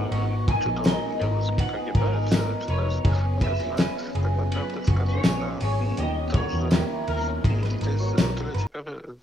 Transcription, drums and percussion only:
0.12 ride medium
0.48 kick loud
0.48 ride medium
0.84 snare loud
0.84 ride medium
0.84 tambourine medium
1.21 ride medium
1.58 kick loud
1.58 ride medium
1.95 kick loud
1.95 ride medium
2.31 snare loud
2.31 ride medium
2.31 tambourine loud
2.68 ride medium
3.05 kick loud
3.05 ride medium
3.41 kick loud
3.41 ride medium
3.60 ride soft
3.77 snare loud
3.77 ride medium
3.77 tambourine medium
4.15 ride medium
4.52 ride medium
4.70 ride soft
4.87 kick loud
4.87 ride medium
5.24 snare loud
5.24 ride medium
5.24 tambourine medium
5.61 open hi-hat medium
5.61 ride medium
5.97 hi-hat pedal medium
5.97 ride medium
6.34 kick loud
6.34 ride medium
6.71 snare loud
6.71 ride medium
6.71 tambourine medium
7.08 ride medium
7.44 kick loud
7.44 ride medium
7.63 snare soft
7.63 ride soft
7.81 ride medium
8.18 snare loud
8.18 ride medium
8.18 tambourine medium
8.54 ride medium

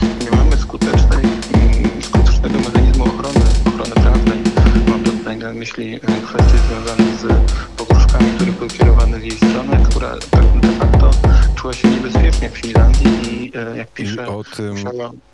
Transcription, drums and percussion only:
0.02 snare medium
0.21 closed hi-hat medium
0.33 kick loud
0.33 snare medium
0.51 closed hi-hat medium
0.81 snare medium
0.81 closed hi-hat medium
0.93 kick medium
1.12 closed hi-hat medium
1.24 snare medium
1.42 closed hi-hat medium
1.54 kick medium
1.54 snare medium
1.73 closed hi-hat soft
1.84 snare medium
2.03 closed hi-hat medium
2.15 kick loud
2.15 snare medium
2.45 snare soft
2.50 snare soft
2.54 snare medium
2.59 snare medium
2.63 closed hi-hat medium
2.75 kick loud
2.75 snare medium
2.94 closed hi-hat medium
3.06 snare medium
3.24 closed hi-hat soft
3.27 closed hi-hat soft
3.30 closed hi-hat soft
3.33 kick loud
3.33 snare medium
3.33 closed hi-hat soft
3.36 closed hi-hat soft
3.41 closed hi-hat soft
3.46 closed hi-hat medium
3.50 closed hi-hat medium
3.55 closed hi-hat medium
3.66 snare medium
3.85 closed hi-hat medium
3.96 kick loud
3.96 snare medium
4.15 snare medium
4.15 closed hi-hat soft
4.27 snare medium
4.45 snare medium
4.45 closed hi-hat medium
4.57 kick loud
4.66 snare loud
4.75 snare medium
4.87 snare loud
5.06 snare medium
5.06 closed hi-hat medium
6.08 snare medium
6.39 kick loud
6.39 crash medium
6.57 closed hi-hat soft
6.87 closed hi-hat medium
6.99 snare loud
7.29 kick medium
7.29 snare soft
7.48 closed hi-hat medium
7.78 closed hi-hat medium
7.90 kick loud
8.09 closed hi-hat medium
8.20 snare loud
8.39 snare soft
8.39 closed hi-hat medium
8.69 closed hi-hat medium
8.81 kick loud
9.00 closed hi-hat soft
9.30 closed hi-hat medium
9.42 snare loud
9.72 kick medium
9.79 snare soft
9.82 snare soft
9.88 snare soft
9.88 closed hi-hat medium
10.21 closed hi-hat medium
10.33 kick loud
10.42 snare medium
10.63 snare loud
10.82 kick medium
10.94 kick loud
11.12 closed hi-hat medium
11.24 kick loud
11.42 closed hi-hat soft
11.73 closed hi-hat medium
11.84 snare loud
12.15 kick medium
12.15 snare soft
12.33 closed hi-hat medium
12.63 closed hi-hat medium
12.75 kick loud
12.94 closed hi-hat medium
13.05 snare loud
13.24 closed hi-hat medium

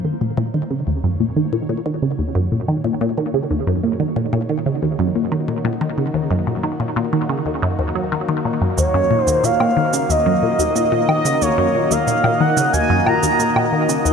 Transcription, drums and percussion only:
8.78 cabasa medium
9.28 cabasa medium
9.44 cabasa medium
9.60 low woodblock medium
9.93 cabasa medium
10.10 cabasa medium
10.59 cabasa medium
10.76 cabasa medium
11.09 low woodblock medium
11.25 cabasa medium
11.42 cabasa soft
11.91 cabasa medium
12.08 cabasa soft
12.24 low woodblock soft
12.57 cabasa medium
12.74 cabasa medium
13.07 low woodblock medium
13.23 cabasa medium
13.40 cabasa medium
13.56 low woodblock medium
13.89 cabasa medium
14.06 cabasa soft

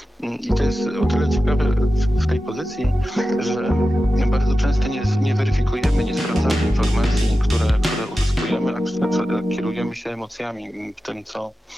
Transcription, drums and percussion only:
5.84 kick loud
5.84 open hi-hat medium
6.17 snare soft
6.17 open hi-hat medium
6.36 closed hi-hat soft
6.50 snare loud
6.50 open hi-hat medium
6.83 open hi-hat medium
7.04 snare soft
7.17 open hi-hat medium
7.50 open hi-hat medium
7.69 kick medium
7.84 snare loud
7.84 open hi-hat medium
8.17 open hi-hat medium
8.37 snare soft

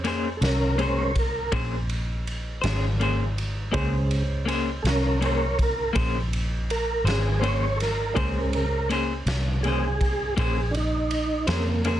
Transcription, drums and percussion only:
0.04 ride medium
0.42 snare loud
0.42 ride medium
0.79 ride medium
1.15 kick medium
1.15 ride medium
1.52 kick loud
1.52 ride medium
1.89 ride medium
2.27 ride medium
2.63 snare loud
2.63 ride medium
3.01 ride medium
3.38 ride medium
3.74 kick loud
3.74 ride medium
4.11 ride medium
4.48 ride medium
4.85 snare medium
4.85 ride medium
5.22 ride medium
5.59 kick medium
5.59 ride medium
5.96 kick loud
5.96 ride medium
6.33 ride medium
6.70 ride medium
7.07 snare loud
7.07 ride medium
7.43 ride medium
7.80 snare soft
7.80 ride medium
8.16 kick loud
8.16 ride medium
8.53 ride medium
8.90 ride medium
9.27 snare loud
9.27 ride medium
9.64 ride medium
10.01 kick medium
10.01 ride medium
10.38 kick loud
10.38 ride medium
10.74 ride medium
11.11 ride medium
11.47 snare loud
11.47 ride medium
11.85 ride medium

